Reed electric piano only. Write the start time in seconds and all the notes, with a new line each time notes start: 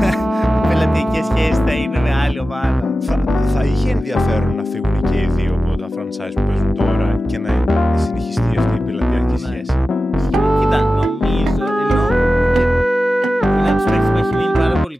Already playing: G3 B3 D4 E4
0.62 A#2 G3 C#4 F4
1.50 F#3 B3 C4 E4
2.82 F#3 B3 C4 D4
3.27 A3 B3 D4 E4
3.35 F#4
4.15 G#3 C4 D#4 G4
5.03 G3 B3 D4 F#4
5.92 D4 B4
6.36 B3 G4
6.60 G3 E4
6.79 G3 B3 D4 D#4
6.88 E4
7.68 G3 A#3 C#4 E4
7.76 F4
8.56 F3 B3 C4 E4
8.62 F#3
9.89 F#3 B3 C4 E4
10.33 A3 B3 D4 F#4
11.21 G#3 C4 D#4 G4
12.09 G3 B3 D4 F#4
13.41 G3 B3 D4 F#5
13.85 G3 B3 D4 E4
14.73 G3 A#3 C#4 F4